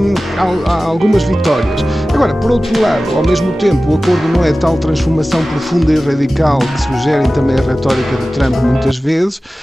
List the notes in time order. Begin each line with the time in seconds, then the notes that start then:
Already playing: F1 G#3 D#4 F4 G4 A#4
0.03 closed hi-hat
0.15 snare, clap, closed hi-hat
0.46 open hi-hat
0.66 kick, snare, closed hi-hat
0.79 closed hi-hat
1.00 A#3 G4
1.12 A#1 D4 A#4, closed hi-hat
1.32 F2 D#4 C5
1.44 F4 D5, snare, clap, closed hi-hat
1.63 G4 D#5, kick
1.76 D2 G#3 D#4 F4 G4 C5, closed hi-hat
2.08 G1 A#3 F4 G4, kick, closed hi-hat
2.12 A4 C5
2.42 closed hi-hat
2.63 snare
2.73 snare, clap, closed hi-hat
2.95 D4 A#4
3.05 E4 C5, snare, closed hi-hat
3.24 F4 D5, kick, snare
3.37 D4 A#4, closed hi-hat
3.59 A#3 G4
3.70 C2, closed hi-hat
3.90 G2, closed hi-hat
4.02 snare, clap, closed hi-hat
4.33 C#2 B3 D#4 E4, kick, closed hi-hat
4.37 F#4 C#5
4.54 closed hi-hat
4.66 closed hi-hat
5.00 kick, closed hi-hat
5.19 closed hi-hat
5.30 snare, clap, closed hi-hat
5.62 closed hi-hat
5.82 kick
5.95 closed hi-hat
6.28 C#2, closed hi-hat
6.49 C#3
6.60 A#5, snare, clap, closed hi-hat
6.79 G#5, kick
6.92 F#5, closed hi-hat
7.11 D#5, closed hi-hat
7.23 F#1 A3 E4 F#4, kick, closed hi-hat
7.28 G#4 B4
7.58 kick, closed hi-hat
7.77 closed hi-hat
7.89 snare, clap, closed hi-hat
8.20 closed hi-hat
8.40 kick, snare
8.52 C2 A#3 G4 E5, closed hi-hat
8.56 G#4 A#4
8.64 C5
8.75 G#4 E5
8.86 G2 E4 C5, closed hi-hat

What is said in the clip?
algumas vitórias. Agora, por outro lado, ao mesmo tempo, o acordo não é tal transformação profunda e radical que sugerem também a retórica do Trump muitas vezes